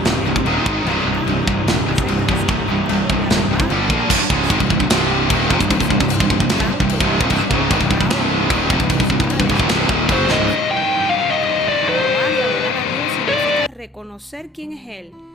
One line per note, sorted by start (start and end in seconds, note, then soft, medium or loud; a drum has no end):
0.00 0.44 C2 medium
0.00 0.44 G2 medium
0.00 0.45 C3 medium
0.00 0.45 G3 medium
0.00 0.89 D#4 loud
0.04 0.17 D#1 medium
0.04 0.24 C2 medium
0.04 0.25 G2 medium
0.04 snare medium
0.04 china soft
0.24 0.37 C1 medium
0.24 0.44 C2 medium
0.24 0.45 G2 medium
0.36 kick medium
0.45 0.58 D#1 medium
0.45 0.65 D#2 medium
0.45 0.65 A#2 medium
0.45 0.65 D#3 medium
0.45 china soft
0.66 0.79 G#1 medium
0.66 0.86 G#2 medium
0.66 0.86 D#3 medium
0.66 0.86 G#3 medium
0.66 kick medium
0.85 0.98 C1 medium
0.85 1.06 C2 medium
0.85 1.06 G2 medium
0.85 1.06 C3 medium
0.85 2.27 G3 medium
0.85 china soft
0.90 2.26 D#4 medium
1.05 1.18 C1 medium
1.05 1.26 C2 medium
1.05 1.26 G2 medium
1.26 1.39 C1 medium
1.26 1.45 C2 medium
1.26 1.46 G2 medium
1.26 china soft
1.47 1.60 C1 medium
1.47 1.66 C2 medium
1.47 1.66 G2 medium
1.47 kick medium
1.67 1.80 D#1 medium
1.67 1.85 C2 medium
1.67 1.86 G2 medium
1.67 snare loud
1.67 china soft
1.86 2.01 C1 medium
1.86 2.05 C2 medium
1.86 2.06 G2 medium
1.98 kick medium
2.07 2.20 C1 medium
2.07 2.26 C2 medium
2.07 2.26 G2 medium
2.07 china soft
2.27 2.41 C1 medium
2.27 2.47 C2 medium
2.27 2.47 G2 medium
2.27 2.48 C3 medium
2.27 2.47 G3 medium
2.27 2.47 D#4 medium
2.27 kick medium
2.48 2.61 C1 medium
2.48 2.67 C2 medium
2.48 2.67 G2 medium
2.48 3.69 C3 loud
2.48 3.69 G3 medium
2.48 3.70 D#4 loud
2.48 kick loud
2.48 china soft
2.68 2.81 C1 medium
2.68 2.87 C2 medium
2.68 2.87 G2 medium
2.89 3.02 C1 medium
2.89 3.07 C2 medium
2.89 3.08 G2 medium
2.89 china medium
3.10 3.22 C1 medium
3.10 3.28 C2 medium
3.10 3.28 G2 medium
3.10 kick medium
3.29 3.42 D#1 medium
3.29 3.48 C2 medium
3.29 3.48 G2 medium
3.29 snare loud
3.29 china soft
3.49 3.61 C1 medium
3.49 3.68 C2 medium
3.49 3.68 G2 medium
3.60 kick medium
3.69 3.91 G1 medium
3.69 3.89 G2 medium
3.69 3.89 D3 medium
3.69 3.90 G3 medium
3.69 china soft
3.89 4.02 A#1 medium
3.89 4.09 A#2 medium
3.89 4.09 F3 medium
3.89 4.09 A#3 medium
3.89 kick medium
4.10 4.18 C1 medium
4.10 4.19 C2 loud
4.10 4.20 G2 loud
4.10 10.45 G3 medium
4.10 10.45 D#4 medium
4.10 7.27 C5 medium
4.10 kick loud
4.10 crash loud
4.10 crash medium
4.18 muted picked electric bass stroke soft
4.18 muted distorted electric guitar stroke medium
4.30 4.49 C#1 loud
4.30 4.49 C#2 medium
4.30 4.49 G#2 loud
4.30 4.50 C#3 loud
4.30 kick loud
4.50 4.59 G#1 loud
4.50 4.60 G#2 medium
4.50 4.60 D#3 loud
4.50 kick loud
4.50 crash medium
4.60 4.70 C1 medium
4.60 4.70 C2 medium
4.60 4.70 G2 medium
4.60 kick medium
4.70 4.79 C1 medium
4.70 4.79 C2 medium
4.70 4.80 G2 medium
4.70 kick medium
4.79 4.88 C1 medium
4.79 4.90 C2 medium
4.79 4.89 G2 medium
4.79 kick medium
4.89 5.27 C1 medium
4.89 5.30 C2 medium
4.89 5.30 G2 loud
4.89 5.30 C3 medium
4.89 snare loud
4.89 crash medium
5.30 5.49 D#1 medium
5.30 5.49 D#2 loud
5.30 5.50 A#2 medium
5.30 5.51 D#3 loud
5.30 kick loud
5.30 crash medium
5.49 5.60 F1 medium
5.49 5.59 F2 medium
5.49 5.60 C3 medium
5.49 kick loud
5.60 5.69 C1 medium
5.60 5.69 C2 medium
5.60 5.69 G2 medium
5.60 kick medium
5.70 5.80 C1 medium
5.70 5.78 C2 medium
5.70 5.79 G2 medium
5.70 kick medium
5.70 crash medium
5.79 5.90 C1 medium
5.79 5.88 C2 medium
5.79 5.89 G2 medium
5.79 kick medium
5.89 6.00 C1 medium
5.89 5.99 C2 medium
5.89 5.99 G2 medium
5.89 kick medium
6.00 6.19 C1 medium
6.00 6.16 C2 medium
6.00 6.16 G2 medium
6.00 kick medium
6.10 crash medium
6.20 6.29 C1 medium
6.20 6.31 C2 medium
6.20 6.31 G2 medium
6.20 kick medium
6.30 6.40 C1 medium
6.30 6.39 C2 medium
6.30 6.40 G2 medium
6.30 kick medium
6.40 6.50 C1 medium
6.40 6.50 C2 medium
6.40 6.51 G2 medium
6.40 kick medium
6.49 6.59 F#1 medium
6.49 6.60 F#2 loud
6.49 6.60 C#3 medium
6.49 snare loud
6.49 crash medium
6.59 6.69 C1 medium
6.59 6.69 C2 medium
6.59 6.71 G2 medium
6.59 kick loud
6.70 muted distorted electric guitar stroke medium
6.70 muted picked electric bass stroke soft
6.80 6.99 C1 medium
6.80 6.97 C2 medium
6.80 6.98 G2 medium
6.80 kick medium
6.89 crash medium
7.00 7.19 C1 loud
7.00 7.20 C2 medium
7.00 7.21 G2 medium
7.00 7.21 C3 loud
7.00 kick loud
7.20 7.30 D#1 loud
7.20 7.31 D#2 loud
7.20 7.31 A#2 loud
7.20 kick loud
7.30 7.40 C1 loud
7.30 7.40 C2 loud
7.30 7.41 G2 loud
7.30 10.47 B4 loud
7.30 kick medium
7.30 crash medium
7.42 muted picked electric bass stroke soft
7.42 muted distorted electric guitar stroke medium
7.51 7.69 C#1 medium
7.51 7.70 C#2 medium
7.51 7.69 G#2 loud
7.51 7.71 C#3 loud
7.51 kick loud
7.71 7.80 G#1 loud
7.71 7.80 G#2 medium
7.71 7.80 D#3 loud
7.71 kick loud
7.71 crash medium
7.81 7.89 C1 medium
7.81 7.91 C2 medium
7.81 7.91 G2 medium
7.81 kick medium
7.90 8.00 C1 medium
7.90 7.99 C2 medium
7.90 8.00 G2 medium
7.90 kick medium
8.01 8.10 C1 medium
8.01 8.09 C2 medium
8.01 8.09 G2 medium
8.01 kick medium
8.10 8.48 C1 loud
8.10 8.50 C2 medium
8.10 8.50 G2 loud
8.10 8.50 C3 loud
8.10 snare loud
8.10 crash medium
8.50 8.69 D#1 loud
8.50 8.69 D#2 medium
8.50 8.70 A#2 medium
8.50 8.70 D#3 loud
8.50 kick loud
8.50 crash medium
8.69 8.79 F1 loud
8.69 8.79 F2 medium
8.69 8.80 C3 medium
8.69 kick loud
8.79 8.89 C1 medium
8.79 8.88 C2 medium
8.79 8.88 G2 medium
8.79 kick medium
8.89 8.99 C1 medium
8.89 9.00 C2 medium
8.89 8.99 G2 medium
8.89 kick loud
8.89 crash medium
9.00 9.09 C1 medium
9.00 9.09 C2 medium
9.00 9.09 G2 medium
9.00 kick medium
9.10 9.19 C1 medium
9.10 9.19 C2 medium
9.10 9.19 G2 medium
9.10 kick medium
9.20 9.38 C1 medium
9.20 9.36 C2 medium
9.20 9.36 G2 medium
9.20 kick medium
9.30 crash medium
9.40 9.49 C1 medium
9.40 9.50 C2 medium
9.40 9.50 G2 medium
9.40 kick medium
9.50 9.59 C#1 medium
9.50 9.60 C#2 medium
9.50 9.60 G#2 loud
9.50 kick medium
9.59 9.69 D#1 medium
9.59 9.69 D#2 medium
9.59 9.70 A#2 loud
9.59 kick medium
9.69 9.88 C1 loud
9.69 9.89 C2 medium
9.69 9.90 G2 medium
9.69 9.90 C3 loud
9.69 snare loud
9.69 crash medium
9.89 10.08 D#1 medium
9.89 10.09 D#2 medium
9.89 10.09 A#2 loud
9.89 10.10 D#3 loud
9.89 kick medium
10.09 10.28 F#1 loud
10.09 10.29 F#2 medium
10.09 10.29 C#3 loud
10.09 10.29 F#3 loud
10.09 10.31 C5 medium
10.09 kick loud
10.09 crash medium
10.28 10.37 C1 loud
10.28 10.39 C2 medium
10.28 10.39 G2 medium
10.28 10.68 D#5 loud
10.28 snare medium
10.38 10.48 C#1 loud
10.38 10.49 C#2 medium
10.38 10.49 G#2 loud
10.46 13.63 G3 medium
10.46 13.66 D#4 medium
10.46 13.66 C5 medium
10.51 10.59 C2 medium
10.51 10.58 G2 loud
10.59 10.66 C2 medium
10.59 10.67 G2 medium
10.67 10.73 C2 medium
10.67 10.75 G2 medium
10.71 10.81 C2 medium
10.71 11.10 G5 loud
10.75 10.83 G2 medium
10.83 10.89 C2 medium
10.83 10.90 G2 medium
10.89 10.97 C2 medium
10.89 10.98 G2 medium
10.97 11.05 C2 medium
10.97 11.06 G2 loud
11.06 11.13 C2 medium
11.06 11.14 G2 medium
11.10 11.21 C2 medium
11.10 11.22 G2 loud
11.10 11.30 F5 loud
11.21 11.29 C2 medium
11.21 11.29 G2 medium
11.30 11.36 C2 medium
11.30 11.37 G2 medium
11.30 11.68 D#5 medium
11.36 11.44 C2 medium
11.36 11.45 G2 medium
11.46 11.53 C2 medium
11.46 11.53 G2 loud
11.53 11.60 C2 medium
11.53 11.61 G2 medium
11.60 11.67 C2 medium
11.60 11.69 G2 medium
11.67 11.75 C2 medium
11.67 11.77 G2 medium
11.67 11.88 D5 medium
11.76 11.82 C2 medium
11.76 11.84 G2 medium
11.83 11.90 C2 medium
11.83 11.92 G2 medium
11.89 11.98 C2 medium
11.89 12.41 C5 medium
11.93 12.00 G2 medium
11.99 12.07 C2 medium
11.99 12.08 G2 medium
12.08 12.15 C2 medium
12.08 12.16 G2 medium
12.16 12.23 C2 medium
12.16 12.24 G2 medium
12.24 12.31 C2 medium
12.24 12.32 G2 medium
12.32 12.39 C2 medium
12.32 12.40 G2 medium
12.39 12.45 C2 medium
12.39 12.47 G2 medium
12.39 12.64 B4 medium
12.46 12.53 C2 medium
12.46 12.55 G2 medium
12.54 12.61 C2 medium
12.54 12.62 G2 medium
12.61 12.68 C2 medium
12.61 12.69 G2 medium
12.69 12.76 C2 medium
12.69 12.77 G2 medium
12.76 12.84 C2 medium
12.76 12.85 G2 medium
12.84 12.91 C2 medium
12.84 12.92 G2 medium
12.91 12.99 C2 medium
12.91 13.00 G2 medium
12.99 13.07 C2 medium
12.99 13.07 G2 medium
13.07 13.14 C2 medium
13.07 13.15 G2 medium
13.15 13.22 C2 medium
13.15 13.23 G2 medium
13.23 13.30 C2 medium
13.23 13.29 G2 medium
13.29 13.37 C2 medium
13.29 13.36 G2 medium
13.29 13.66 D5 loud
13.37 13.44 C2 medium
13.37 13.44 G2 medium
13.44 13.51 C2 medium
13.44 13.53 G2 medium
13.52 13.59 C2 medium
13.52 13.61 G2 medium
13.59 13.66 C2 medium
13.59 13.66 G2 medium